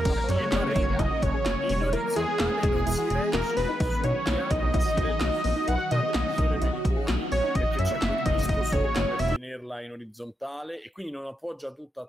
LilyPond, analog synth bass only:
\new Staff \with { instrumentName = "Analog synth bass" } { \clef bass \time 4/4 \key fis \mixolydian \tempo 4 = 128 fis,,16 r16 fis,16 r16 fis,,16 r16 fis,,16 fis,,16 fis,,16 r16 fis,,16 r16 fis,,16 r16 e,,8~ | e,,16 r16 e,16 r16 e,,16 r16 e,,16 e,,16 e,,16 r16 e,,16 r16 e,,16 r16 e,,16 r16 | b,,16 r16 b,16 r16 b,,16 r16 b,,16 b,,16 b,,16 r16 b,,16 r16 b,,16 r16 ais,,16 r16 | b,,16 r16 b,16 r16 b,,16 r16 b,,16 b,,16 b,,16 r16 b,,16 r16 b,,16 r16 ais,,16 r16 |
fis,,16 r16 fis,16 r16 fis,,16 r16 fis,,16 fis,,16 fis,,16 r16 fis,,16 r16 fis,,16 r16 e,,8 | }